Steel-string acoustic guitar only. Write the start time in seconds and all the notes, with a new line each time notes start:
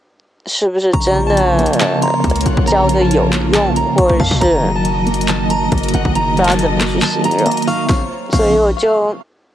0.93 A#5
1.27 A5
1.81 A5
2.03 A#5
2.46 F#5
2.67 A#5
3.01 A5
3.55 A5
3.76 A#5
4.20 F5
4.41 A#5
4.75 A5
5.29 A5
5.51 A#5
5.95 F#5
6.15 A#5
6.48 A5
7.02 A5
7.25 A#5
7.67 F5
7.89 F5
8.33 F5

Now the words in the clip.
是不是真的教的有用，或者是不知道怎么去形容，所以我就